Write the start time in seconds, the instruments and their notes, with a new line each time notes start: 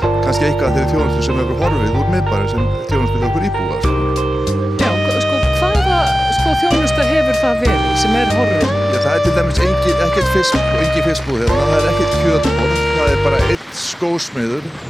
0.02 fingered electric bass G1, tine electric piano F4 A#4 D5 A5, clean electric guitar C5
0.35 clean electric guitar A#4
0.66 fingered electric bass D2, clean electric guitar G4
0.98 fingered electric bass D2, clean electric guitar A#4
1.30 clean electric guitar C5
1.62 fingered electric bass G1, clean electric guitar A#4
1.93 fingered electric bass G1, clean electric guitar G4
2.26 clean electric guitar A#4
2.57 fingered electric bass G1, clean electric guitar C5
2.89 fingered electric bass G1, clean electric guitar A#4
3.22 clean electric guitar G4
3.54 clean electric guitar A#4
3.83 fingered electric bass C2, tine electric piano D#4 G4 A#4 D6, kick, closed hi-hat
3.88 clean electric guitar C5
4.16 clean electric guitar C5, closed hi-hat
4.47 fingered electric bass G2, closed hi-hat
4.79 fingered electric bass G2, harmonica G4 C5 D#5, snare, closed hi-hat
5.11 closed hi-hat
5.43 fingered electric bass C2, kick, closed hi-hat
5.75 fingered electric bass C2, harmonica G5, kick, closed hi-hat
6.07 closed hi-hat
6.38 fingered electric bass C2, closed hi-hat
6.70 fingered electric bass C2, harmonica D#5, snare, closed hi-hat
7.02 closed hi-hat
7.34 closed hi-hat
7.65 fingered electric bass C2, tine electric piano D#4 G4 A#4 D6, harmonica G5, kick, closed hi-hat
7.97 closed hi-hat
8.30 fingered electric bass G2, harmonica D#5, closed hi-hat
8.61 fingered electric bass G2, harmonica D5, snare, closed hi-hat
8.93 closed hi-hat
9.25 fingered electric bass C2, kick, closed hi-hat
9.57 fingered electric bass C2, harmonica D5, kick, closed hi-hat
9.89 closed hi-hat
10.21 fingered electric bass C2, harmonica C5, closed hi-hat
10.52 fingered electric bass C2, harmonica D#5, snare, closed hi-hat
10.84 closed hi-hat
11.15 closed hi-hat
11.47 fingered electric bass G1, tine electric piano F4 A#4 D5 A5, harmonica D5, kick, closed hi-hat
11.79 closed hi-hat
12.11 fingered electric bass D2, closed hi-hat
12.43 fingered electric bass D2, harmonica A#4, snare, closed hi-hat
12.75 closed hi-hat
13.07 fingered electric bass G1, kick, closed hi-hat
13.39 fingered electric bass G1, harmonica F4 G4 A#4, kick, closed hi-hat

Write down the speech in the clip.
kannski eitthvað þeirri þjónustu sem hefur horfið úr miðbæri sem þjónustu við okkur íbúa sko. Já, sko hvaða sko, þjónusta hefur það verið sem er horfin? Já, það er til dæmis engi, ekkert fisk, engi fiskbúð hérna, það er ekkert kjötborð, það er bara eitt skósmiður,